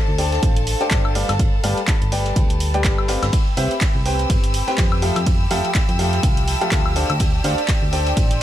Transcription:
Already playing: A4 C5 F5 A5
0.08 D2
0.18 D4 A4 C5 D5 G5, open hi-hat, ride
0.32 snare, closed hi-hat
0.42 A1, kick, closed hi-hat, ride
0.57 closed hi-hat
0.67 open hi-hat, ride
0.81 D4 A4 C5 D5 G5, snare, closed hi-hat
0.91 G1, kick, snare, clap, closed hi-hat, ride
1.05 high woodblock
1.15 G3 G4 B4 D5 F5 B5, open hi-hat, ride
1.29 G1, snare, closed hi-hat, high woodblock
1.39 kick, closed hi-hat, ride
1.64 G1 G3 G4 B4 D5 F5, open hi-hat, ride
1.77 closed hi-hat, ride
1.87 kick, snare, clap, closed hi-hat, ride
1.93 G5
2.02 G1, closed hi-hat
2.12 G3 G4 B4 D5 G5, open hi-hat, ride
2.25 snare, closed hi-hat
2.36 D2, kick, closed hi-hat, ride
2.50 closed hi-hat
2.60 open hi-hat, ride
2.74 G3 G4 B4 D5 G5, closed hi-hat
2.84 G1, kick, snare, clap, closed hi-hat, ride
2.98 high woodblock
3.08 C4 G4 B4 D5 F5, snare, open hi-hat, ride
3.22 G1, snare, closed hi-hat, ride, high woodblock
3.32 G4 E6, kick, closed hi-hat, ride
3.57 C2 C4 G4 B4 C5 E5, open hi-hat, ride
3.71 closed hi-hat, ride
3.81 kick, snare, clap, closed hi-hat, ride
3.95 C2
4.05 C4 G4 B4 C5 G5, open hi-hat, ride
4.18 snare, closed hi-hat
4.29 G1, kick, closed hi-hat, ride
4.44 closed hi-hat
4.54 open hi-hat, ride
4.68 C4 G4 B4 C5 G5, snare, closed hi-hat
4.78 F2, kick, snare, clap, closed hi-hat, ride
4.92 high woodblock
5.02 F3 G4 A4 E5 F5, open hi-hat, ride
5.16 F2, snare, closed hi-hat, high woodblock
5.26 kick, closed hi-hat, ride
5.51 F2 F3 G4 A4 E5 F5, open hi-hat, ride
5.65 closed hi-hat, ride
5.75 kick, snare, clap, closed hi-hat, ride
5.89 F2 A5, closed hi-hat
5.99 F3 G4 A4 E5 F5, open hi-hat, ride
6.13 snare, closed hi-hat
6.23 C2, kick, closed hi-hat, ride
6.37 closed hi-hat
6.47 open hi-hat, ride
6.61 F3 G4 A4 E5 F5, closed hi-hat
6.71 D2, kick, snare, clap, closed hi-hat, ride
6.86 high woodblock
6.96 D4 A4 C5 D5 F5, open hi-hat, ride
7.10 D2, closed hi-hat, high woodblock
7.19 kick, closed hi-hat, ride
7.44 D2 D4 A4 C5 D5 F5, open hi-hat, ride
7.58 closed hi-hat, ride
7.68 G5, kick, snare, clap, closed hi-hat, ride
7.82 D2 C6
7.93 D4 A4 C5 D5 G5, open hi-hat, ride
8.07 snare, closed hi-hat
8.17 A1, kick, closed hi-hat, ride
8.31 closed hi-hat

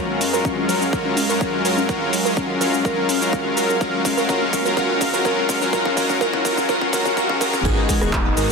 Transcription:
Already playing: F#2 F#3 G#3 C#4 F4 F#4 A#4 F5, riser
0.09 C#4
0.21 C#4, open hi-hat, shaker
0.33 F#3 C#4 F4 F#4 A#4, shaker
0.45 C#4, kick, high conga, shaker
0.57 C#4
0.69 F#3 C#4 F4 F#4 A#4, open hi-hat, low conga, shaker
0.81 C#4, shaker
0.93 F#3 C#4 F4 F#4 A#4, kick, shaker
1.05 C#4
1.17 C#4, open hi-hat, high conga, shaker
1.29 F#3 C#4 F4 F#4 A#4, shaker
1.41 C#4, kick, shaker
1.54 C#4
1.65 F#3 C#4 F4 F#4 A#4, open hi-hat, shaker
1.77 C#4, high conga, shaker
1.89 F#3 C#4 F4 F#4 A#4, kick, shaker
2.01 C#4
2.13 C#4, open hi-hat, shaker
2.25 F#3 C#4 F4 F#4 A#4, shaker
2.37 C#4, kick, high conga, shaker
2.49 C#4
2.61 F#3 C#4 F4 F#4 A#4, open hi-hat, low conga, shaker
2.74 C#4, shaker
2.85 F#3 C#4 F4 F#4 A#4, kick, shaker
2.98 C#4
3.09 C#4, open hi-hat, high conga, shaker
3.21 F#3 C#4 F4 F#4 A#4, shaker
3.33 C#4, kick, shaker
3.45 C#4
3.57 F#3 C#4 F4 F#4 A#4, open hi-hat, shaker
3.69 C#4, high conga, shaker
3.81 F#3 C#4 F4 F#4 A#4, kick, shaker
3.94 C#4
4.05 C#4, kick, open hi-hat, shaker
4.18 F#3 C#4 F4 F#4 A#4, shaker
4.29 F#3 C#4 F4 F#4 A#4, kick, high conga, shaker
4.42 C#4
4.53 C#4, kick, open hi-hat, low conga, shaker
4.65 F#3 C#4 F4 F#4 A#4, shaker
4.77 F#3 C#4 F4 F#4 A#4, kick, shaker
4.90 C#4
5.01 C#4, kick, open hi-hat, high conga, shaker
5.13 F#3 C#4 F4 F#4 A#4, shaker
5.25 F#3 C#4 F4 F#4 A#4, kick, shaker
5.38 C#4
5.49 C#4, kick, open hi-hat, shaker
5.61 F#3 C#4 F4 F#4 A#4, high conga, shaker
5.73 F#3 C#4 F4 F#4 A#4, kick, shaker
5.85 C#4, kick
5.97 F#3 C#4 F4 F#4 A#4, kick, open hi-hat, low conga, shaker
6.09 C#4, kick, shaker
6.21 F#3 C#4 F4 F#4 A#4, kick, high conga, shaker
6.33 C#4, kick
6.45 F#3 C#4 F4 F#4 A#4, kick, open hi-hat, low conga, shaker
6.57 C#4, kick, shaker
6.69 F#3 C#4 F4 F#4 A#4, kick, shaker
6.81 C#4, kick
6.93 F#3 C#4 F4 F#4 A#4, kick, open hi-hat, high conga, shaker
7.05 C#4, kick, shaker
7.17 F#3 C#4 F4 F#4 A#4, kick, shaker
7.29 C#4, kick
7.41 F#3 C#4 F4 F#4 A#4, kick, open hi-hat, shaker
7.53 C#4, kick, high conga, shaker
7.65 G#1 G#2 G#3 B3 D#4 F#4 G#4 A#4 D#5, kick, crash, shaker
7.78 G#3
7.89 G#3, kick, open hi-hat, shaker
8.01 D#1 G#2 B3 D#4 F#4 G#4, cross-stick, shaker
8.13 G#3, kick, clap, shaker
8.26 G#3
8.37 G#1 G#2 B3 D#4 F#4 G#4 A#4, open hi-hat, shaker

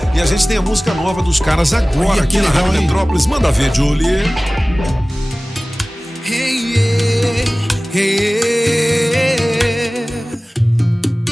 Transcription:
Already playing: G1 E4 G4
0.03 F#5, kick
0.24 F#4 G4 E5, closed hi-hat
0.35 E1 F#5
0.66 F#5, open hi-hat, low woodblock
0.87 F#4 G4 E5 G5, snare
0.98 low woodblock
1.08 A5, closed hi-hat
1.19 kick, low woodblock
1.41 F#1 B5
1.51 kick, closed hi-hat
1.72 E1 E5, kick
1.93 closed hi-hat
2.04 E1 E5
2.35 E5, open hi-hat, low woodblock
2.46 E1
2.56 F#5, snare, low woodblock
2.67 D2
2.77 G5, closed hi-hat, low woodblock
2.88 F#4 G4 E5
3.09 A5, low woodblock
3.20 kick, closed hi-hat
3.31 G1
3.41 E5, kick
3.62 F#4 G4 E5, closed hi-hat
3.73 E1 E5
4.04 E5, open hi-hat, low woodblock
4.15 E1
4.25 F#4 G4 E5 F#5, snare
4.36 G1, low woodblock
4.46 G5, closed hi-hat
4.57 F#1, kick, low woodblock
4.68 high tom
4.78 E1 A5, high tom
4.89 kick, closed hi-hat, mid tom
5.00 mid tom
5.10 E3 B3 E4 G4, crash, downlifter
5.31 B4, closed hi-hat
5.73 closed hi-hat
6.01 G5
6.15 closed hi-hat
6.58 closed hi-hat
7.00 closed hi-hat
7.42 closed hi-hat
7.84 closed hi-hat
8.27 closed hi-hat
8.48 D3 D4 F#4
8.69 closed hi-hat
9.01 F#5
9.11 closed hi-hat
9.54 closed hi-hat
9.96 closed hi-hat

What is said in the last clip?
E a gente tem a música nova dos caras agora Olha, aqui que na legal, Rádio hein? Metrópolis. Manda ver, Julie. Hey, yeah, yeah.